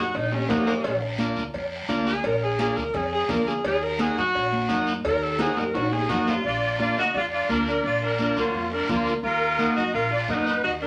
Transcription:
Already playing: F#2 F#4
0.14 A#1 D#4, cowbell, high conga, long guiro
0.32 C#4, low timbale
0.49 F#2 A#3 D#4 F#4, cowbell, high conga, low conga, low timbale, short guiro
0.66 A#3, low timbale, short guiro
0.84 A#1, cowbell, high conga, long guiro
1.18 A#3 D4 F4, cowbell, high conga, short guiro
1.36 D2, short guiro
1.53 F2, cowbell, high conga, long guiro
1.88 D2 A#3 D4 F4, cowbell, high conga, short guiro
2.06 G#4, short guiro
2.24 A#1 A#4, cowbell, long guiro
2.42 G#4
2.59 A#3 D4 F4 G#4, cowbell, high conga, short guiro
2.76 D2 A#4, short guiro
2.94 F2 G#4, cowbell, high conga, low conga, long guiro
3.12 G#4
3.28 D2 A#3 D4 F4 A#4, cowbell, high conga, low conga, short guiro
3.46 G#4, short guiro
3.64 D#2 G#4, cowbell, high conga, long guiro
3.82 A#4
3.98 A#3 D#4 F#4 G#4, cowbell, high conga, short guiro
4.17 F#2 F#4, short guiro
4.34 A#1, cowbell, high conga, long guiro
4.52 high conga
4.68 F#2 A#3 D#4 F#4, cowbell, high conga, short guiro
4.86 short guiro
5.04 D#2 A#4, cowbell, high conga, long guiro
5.22 A4
5.39 A#3 D#4 F#4 G#4, cowbell, high conga, high timbale, short guiro
5.57 F#2 A#4, low timbale, short guiro
5.74 A#1 F#4, cowbell, high conga, high timbale, long guiro
5.92 G#4, low timbale
6.08 F#2 A#3 D#4 F#4, cowbell, high conga, low conga, short guiro
6.27 F4, low timbale, short guiro
6.44 A#1 D4 F4 D5, high conga, long guiro
6.79 A#3 D4 F4 D5, high conga, short guiro
6.97 D2 D#4 F#4 D#5, short guiro
7.14 F2 D4 F4 D5, high conga, long guiro
7.31 D4 F4 D5
7.49 D2 A#3 D4 F4 A#4, high conga, short guiro
7.66 A#3 D4 A#4, short guiro
7.84 A#1 D4 F4 D5, high conga, long guiro
8.02 A#3 D4 A#4
8.19 A#3 D4 F4 A#4, high conga, short guiro
8.36 D2 F#3 A#3 F4, short guiro
8.53 F2, high conga, long guiro
8.72 A#3 D4 A#4
8.89 D2 F3 A#3 D4 F4, high conga, low conga, short guiro
9.06 short guiro
9.23 D#2 A#3 F4 A#4, high conga, long guiro
9.59 A#3 D#4 F#4, high conga, short guiro
9.76 F#2 D#4 F#4 D#5, short guiro
9.93 A#1 A#3 F4 A#4, high conga, long guiro
10.10 D4 F4 D5
10.28 F#2 A#3 D#4 F#4 A#4, high conga, short guiro
10.33 D4 D#4 A#4
10.38 B3 B4
10.45 B3 D#4 B4, short guiro
10.62 D#2 D#4 F#4 D#5, high conga, long guiro
10.80 A#3 D4 A#4

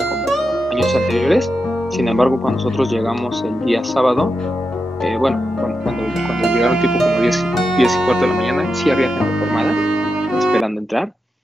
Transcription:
Already playing: C#2 C#3 F4 G#4
0.00 F5
0.23 C#4 D#5
0.52 F4
0.79 F#1 F#2 C5
1.08 A#3 A#4
1.36 C#4
1.64 A#3
1.92 F#3
2.20 A#3
2.48 G#1 G#2
2.76 D#4
3.05 G#4
3.32 D#4
3.61 C4
3.88 D#4
4.17 F#1 F#2
4.44 C#4
4.72 F#4
5.00 C#4 A5
5.28 A3 F5
5.58 C#4 D#5
5.85 C#2 F4
6.14 F3 F#5
6.41 G#3 F5
6.70 F3
6.98 C#3 D#5
7.26 F3
7.46 F4
7.52 F#1 F#2 F#4
7.57 F#5
7.82 C#4 A#5
8.10 F#3
8.37 C#4
8.64 A#3 F4
8.92 C#4
9.20 G#1 G#2 D#4
9.49 D#4
9.77 G#4
10.04 D#4
10.31 C4 F#4

